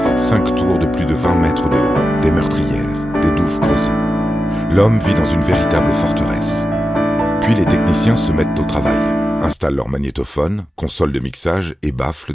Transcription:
<<
  \new Staff \with { instrumentName = "Grand piano" } { \time 4/4 \key a \mixolydian \tempo 4 = 126 << { r1 | r1 | r1 | r4. d''8 e''4 <b' e'' a''>8 <e'' a''>8~ |
<e'' a''>8 r2. r8 | } \\ { <b d' fis' cis''>4. r4 <b cis' d' fis' a'>8. r16 <b d' fis' cis''>8 | <a d' g' d''>4. r4 <a d' g' d''>8. r16 <a d' e' cis'' d''>8~ | <a d' e' cis'' d''>4 r4. <a d' e' d''>8. r16 <a d' e' d''>8 | <a d' e' d''>4. r4 <a d' e' d''>8. r8. |
<a d' e' d''>4. r4 <a d' e' d''>4 r8 | } >> }
  \new Staff \with { instrumentName = "Grand piano" } { \clef bass \time 4/4 \key a \mixolydian <b,, b,>1 | <g,, g,>2.~ <g,, g,>8 <a,, a,>8~ | <a,, a,>2.~ <a,, a,>8 <a,, a,>8~ | <a,, a,>2.~ <a,, a,>8 r8 |
<a,, a,>1 | }
>>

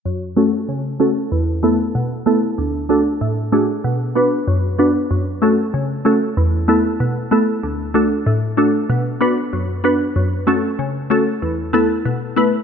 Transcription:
\new Staff \with { instrumentName = "Synth pluck" } { \time 4/4 \key fis \minor \tempo 4 = 95 << { r8 <a cis' fis' a'>8 r8 <a cis' fis' a'>8 r8 <a b e' a'>8 r8 <a b e' a'>8 | r8 <a d' fis' a'>8 r8 <a d' fis' gis'>8 r8 <b d' fis' b'>8 r8 <b d' fis' b'>8 | r8 <a cis' fis' a'>8 r8 <a cis' fis' a'>8 r8 <a b e' a'>8 r8 <a b e' a'>8 | r8 <a d' fis' a'>8 r8 <a d' fis' a'>8 r8 <b d' fis' b'>8 r8 <b d' fis' b'>8 |
r8 <a cis' fis' a'>8 r8 <a cis' fis' a'>8 r8 <a b e' a'>8 r8 <a b e' b'>8 | } \\ { fis,4 cis4 e,4 b,4 | d,4 a,4 b,4 fis,4 | fis,4 cis4 e,4 b,4 | d,4 a,4 b,4 fis,4 |
fis,4 cis4 e,4 b,4 | } >> }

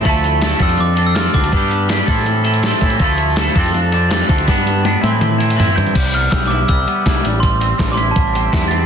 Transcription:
<<
  \new Staff \with { instrumentName = "Glockenspiel" } { \time 4/4 \key a \minor \tempo 4 = 163 a''4. e'''8 d'''8. e'''16 f'''8 d'''8~ | d'''4. r2 r8 | r1 | r2. r8 g'''8~ |
g'''8 f'''8 e'''8 d'''8 e'''2 | c'''4~ c'''16. d'''32 c'''8 a''4. a'''8 | }
  \new Staff \with { instrumentName = "Clean electric guitar" } { \time 4/4 \key a \minor <f a e' a'>4 <f a e' a'>8 <f c' d' a'>4 <c' d' a'>8 <f c' d' a'>8 <c' d' a'>8 | <g b d' g'>4 <g b d' g'>8 <e c' e' a'>4 <c' e' a'>8 <e c' e' a'>8 <c' e' a'>8 | <f a e' a'>4 <f a e' a'>8 <f c' d' a'>4 <c' d' a'>8 <f c' d' a'>8 <c' d' a'>8 | <g b d'>4 <g b d'>8 <e c' e'>4 <c' e'>8 <e c' e'>8 <c' e'>8 |
g8 b8 g8 e'8 g8 b8 e'8 g8 | g8 c'8 g8 e'8 g8 c'8 e'8 c'8 | }
  \new Staff \with { instrumentName = "Picked electric bass" } { \clef bass \time 4/4 \key a \minor d,4. f,8 f,4. d,8 | g,4. a,2 a,8 | d,4. f,8 f,4. d,8 | g,4. a,2 g,8 |
c,4 b,,4 c,8 r8 c,8 a,,8~ | a,,4 a,,4 a,,4 e,4 | }
  \new DrumStaff \with { instrumentName = "Drums" } \drummode { \time 4/4 <hh bd>8 hh8 <hh sn>8 <hh bd>16 hh16 hh8 hh8 <hh sn>8 <hh bd>16 hh16 | <hh bd>8 hh8 <hh sn>8 <hh bd>16 sn16 hh8 hh16 hh16 <hh sn>8 <hh bd>16 hh16 | <hh bd>8 hh8 <hh sn>8 <hh bd>16 <hh sn>16 hh8 hh8 <hh sn>8 <hh bd>16 hh16 | <hh bd sn>8 hh8 <hh tommh>8 <hh tommh>8 <hh toml>8 hh16 hh16 <hh tomfh>8 <hh tomfh>16 hh16 |
<cymc hh bd>8 hh8 <hh bd sn>8 hh8 <hh bd>8 hh8 <hh bd sn>8 hh8 | <hh bd>8 hh8 <hh bd sn>8 hh8 <hh bd>8 hh8 <hh bd sn>8 hh8 | }
>>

